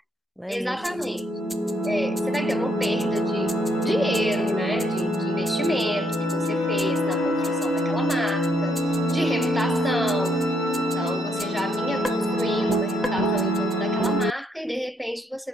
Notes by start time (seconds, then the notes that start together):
0.50 E3 F#3 A3 E4 G#4 E6, shaker
0.85 shaker
1.02 shaker
1.18 shaker
1.51 shaker
1.68 shaker
1.84 shaker
2.17 shaker
2.34 shaker
2.50 shaker
2.83 shaker
3.00 shaker
3.16 shaker
3.49 shaker
3.66 shaker
3.82 shaker
4.15 shaker
4.32 shaker
4.48 shaker
4.80 shaker
4.98 shaker
5.13 shaker
5.46 shaker
5.64 shaker
5.78 E3 C#4 D#4 B4, shaker
6.13 shaker
6.30 shaker
6.45 shaker
6.78 shaker
6.96 shaker
7.12 shaker
7.44 shaker
7.62 shaker
7.77 shaker
8.10 shaker
8.28 shaker
8.43 B3 A4, shaker
8.76 shaker
8.93 shaker
9.09 shaker
9.42 shaker
9.59 shaker
9.75 shaker
10.08 shaker
10.25 shaker
10.41 shaker
10.74 shaker
10.91 shaker
11.06 F#3 A3 E4 G#4, shaker
11.40 shaker
11.57 shaker
11.73 shaker
12.05 cross-stick, shaker
12.23 shaker
12.39 shaker
12.69 F#3 A3 E4 G#4, shaker
12.89 shaker
13.04 cross-stick, shaker
13.18 F#3 A3 E4
13.23 G#4
13.38 shaker
13.55 shaker
13.71 shaker
14.00 F#3 A3 E4
14.04 G#4, shaker
14.21 shaker